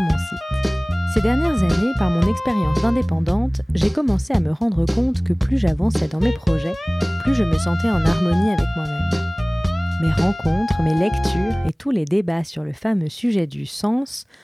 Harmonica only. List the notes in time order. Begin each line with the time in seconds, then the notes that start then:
Already playing: G#5
0.14 F5
0.41 D#5
0.93 F5
1.19 F5
1.46 D#5
1.72 F5
1.99 D#5
2.25 C5
6.23 A#4
6.49 C#5
6.75 D#5
7.01 F5
7.27 D#5
7.54 F5
8.08 D#5
8.33 G#5
8.60 F5
8.87 F5
9.14 F5
9.40 D#5
9.68 F5
10.03 F5
10.47 G#5
11.46 G5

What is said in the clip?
mon site. Ces dernières années, par mon expérience d'indépendante, j'ai commencé à me rendre compte que plus j'avançais dans mes projets, plus je me sentais en harmonie avec moi-même. Mes rencontres, mes lectures et tous les débats sur le fameux sujet du sens